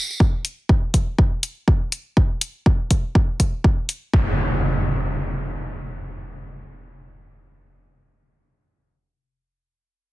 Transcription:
0.10 tambourine
0.20 kick
0.45 closed hi-hat
0.69 kick
0.94 kick, closed hi-hat
1.19 kick
1.43 closed hi-hat
1.68 kick
1.92 closed hi-hat
2.17 kick
2.41 closed hi-hat
2.66 kick
2.91 kick, closed hi-hat
3.15 kick
3.40 kick, closed hi-hat
3.64 kick
3.89 closed hi-hat
4.13 kick, impact

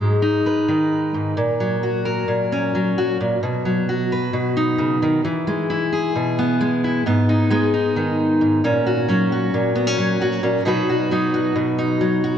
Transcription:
Already playing: G#2
0.00 G#3
0.22 D#4
0.46 B4
0.68 D#3
1.14 G#2
1.37 A#2
1.60 F#3
1.83 F#4
2.05 A#4
2.28 A#2
2.52 C#4
2.75 F#3
2.98 F#4
3.21 A#2
3.43 B2
3.65 F#3
3.89 F#4
4.12 B4
4.33 B2
4.57 D#4
4.78 C#3
5.02 D#3
5.25 E3
5.47 G#3
5.70 E4
5.93 G#4
6.16 B2
6.39 B3
6.61 G#3
6.84 E4
7.06 G#2 B3
7.29 D#4
7.50 G#3 B3
7.74 D#4
7.96 D#3
8.41 G#2
8.64 A#2 C#4
8.86 F#4
9.09 F#3 C#4
9.32 F#4
9.54 A#2
9.76 B3
9.87 C#4
9.98 F#3
10.21 F#4
10.43 A#2 C#4
10.65 B2 F#3 D#4 F#4 B4
10.89 F#4
11.11 F#3 D#4
11.34 F#4
11.56 B2
11.79 D#4
12.01 F#3
12.24 F#4

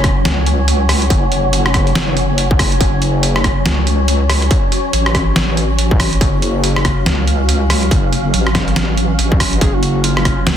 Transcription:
Already playing: F#1 F#3 C#4 F#4 C#5
0.04 kick, cross-stick, closed hi-hat
0.25 C#2, snare, closed hi-hat
0.46 closed hi-hat
0.68 closed hi-hat
0.89 cross-stick, open hi-hat
1.02 closed hi-hat
1.10 F#1, kick, closed hi-hat
1.32 closed hi-hat
1.53 closed hi-hat
1.66 cross-stick
1.74 kick, cross-stick, closed hi-hat
1.87 closed hi-hat
1.95 F#1, snare, closed hi-hat
2.17 closed hi-hat
2.38 closed hi-hat
2.51 kick
2.59 kick, cross-stick, open hi-hat
2.72 closed hi-hat
2.81 F#1 F#4 C#5, kick, closed hi-hat
3.02 closed hi-hat
3.23 closed hi-hat
3.36 cross-stick
3.44 kick, cross-stick, closed hi-hat
3.66 C#2, snare, closed hi-hat
3.87 closed hi-hat
4.08 closed hi-hat
4.30 cross-stick, open hi-hat
4.42 closed hi-hat
4.51 kick, closed hi-hat
4.72 closed hi-hat
4.93 A1, closed hi-hat
5.06 cross-stick
5.15 kick, cross-stick, closed hi-hat
5.36 snare, closed hi-hat
5.57 closed hi-hat
5.79 closed hi-hat
5.91 kick
6.00 kick, cross-stick, open hi-hat
6.13 closed hi-hat
6.21 F#1 F5, kick, closed hi-hat
6.42 closed hi-hat
6.64 closed hi-hat
6.76 cross-stick
6.85 kick, cross-stick, closed hi-hat
7.06 C#2, snare, closed hi-hat
7.27 closed hi-hat
7.49 closed hi-hat
7.70 cross-stick, open hi-hat
7.83 closed hi-hat
7.91 F#1, kick, closed hi-hat
8.13 closed hi-hat
8.34 A1, closed hi-hat
8.47 cross-stick
8.55 kick, cross-stick, snare, closed hi-hat
8.68 closed hi-hat
8.76 snare, closed hi-hat
8.97 closed hi-hat
9.19 A1, closed hi-hat
9.32 kick
9.40 kick, cross-stick, open hi-hat
9.53 closed hi-hat
9.61 F#1 C#4 G#4 B4 C#5, kick, closed hi-hat
9.74 F#4
9.83 closed hi-hat
10.04 F4, closed hi-hat
10.17 F4, cross-stick
10.25 kick, cross-stick, closed hi-hat
10.46 C#2 F#4, snare, closed hi-hat

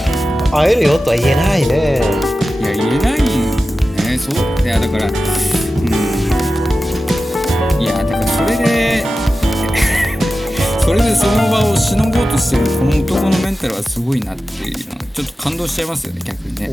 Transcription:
Already playing: E5
0.06 D2 F#3 B3 E4 F#4 B4, kick, closed hi-hat, muted conga
0.46 kick, closed hi-hat, muted conga
0.68 muted clean electric guitar stroke
0.85 D5, snare, closed hi-hat, high conga
1.07 muted clean electric guitar stroke
1.23 E2 E4 F#4 B4, open hi-hat, low conga
1.46 D3, muted clean electric guitar stroke, kick, snare
1.62 G1 A#3 E4 A4 A#4, closed hi-hat, muted conga
1.85 muted clean electric guitar stroke
2.00 D4 E4 G4 A#4, closed hi-hat, muted conga, low conga
2.24 G4, muted clean electric guitar stroke
2.40 F#4, snare, closed hi-hat, high conga
2.63 G4, muted clean electric guitar stroke, closed hi-hat, high conga
2.79 D4 E4 A4 A#4, closed hi-hat, high conga
3.02 muted clean electric guitar stroke, kick
3.18 F#1 A3 C#4 E4 A4, kick, closed hi-hat
3.58 kick, closed hi-hat, muted conga
3.80 muted clean electric guitar stroke, kick
3.98 snare, closed hi-hat, high conga
4.19 muted clean electric guitar stroke
4.35 F#1 C#4 E4 A4 B4, closed hi-hat, low conga
4.58 F#2, muted clean electric guitar stroke, kick, closed hi-hat
4.75 E1 G3 A3 D4 F#4 A4, kick, closed hi-hat, muted conga, low conga
4.98 muted clean electric guitar stroke
5.03 G4
5.14 G1 D4 G4 A4, closed hi-hat, muted conga
5.28 F#4
5.37 muted clean electric guitar stroke
5.53 E4, muted fingered electric bass stroke, snare, closed hi-hat, high conga
5.76 E2, muted clean electric guitar stroke, high conga
5.91 D4 G4 A4, closed hi-hat, high conga
6.15 A1, muted clean electric guitar stroke
6.30 D2 E3 F#3 B3 D4 E4 F#4 B4, kick, closed hi-hat
6.70 A4, kick, closed hi-hat, muted conga
6.93 muted clean electric guitar stroke, snare
7.09 B4, snare, closed hi-hat, high conga
7.32 A4, muted clean electric guitar stroke
7.48 E2 E4 F#4 B4, closed hi-hat, low conga
7.61 C#5
7.71 D3, muted clean electric guitar stroke, kick, closed hi-hat
7.86 G1 A#2 A3 A#3 D4 E4 G4 D5, closed hi-hat, muted conga
8.10 G5, muted clean electric guitar stroke
8.27 D4 E4 A#4, closed hi-hat, muted conga, low conga
8.39 E5
8.49 muted clean electric guitar stroke
8.64 D5, snare, closed hi-hat, high conga
8.87 muted clean electric guitar stroke, high conga
9.04 D4 E4 A#4, open hi-hat, high conga
9.27 muted clean electric guitar stroke, kick
9.42 F#1 A3 C#4 E4 F#4 A4, kick, closed hi-hat
9.82 kick, closed hi-hat, muted conga
10.05 muted clean electric guitar stroke
10.20 B4, snare, closed hi-hat, high conga
10.43 muted clean electric guitar stroke
10.59 F#1 C#4 E4 A4 C#5, closed hi-hat, low conga
10.82 F#2 D5, muted clean electric guitar stroke, kick, closed hi-hat
10.97 A#1 G#3 B3 D4 A#4 F5, muted clean electric guitar stroke, kick, snare, muted conga, low conga
11.21 B1 B3 D4 G#4 D#5, snare
11.37 G#2 F5, muted clean electric guitar stroke, high tom, muted conga
11.60 F2, muted clean electric guitar stroke, high tom
11.76 A#1, mid tom, high conga
11.99 muted clean electric guitar stroke, mid tom, high conga
12.15 A#1 B3 D4 G#4, floor tom, high conga
12.37 muted clean electric guitar stroke, floor tom
12.53 D#2 F#3 C4 D#4 F4 G4 A#4 C5, kick, closed hi-hat
12.59 G3
12.93 kick, closed hi-hat, muted conga
13.14 G3 C4 D#4 F4 G4, muted clean electric guitar stroke
13.32 snare, closed hi-hat, high conga

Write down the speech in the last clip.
会えるよとは言えないね。いや言えないよね。そういやだからうん。いやだからそれでそれでその場をしのごうとしてるこの男のメンタルはすごいなっていうのはちょっと感動しちゃいますよね逆にね。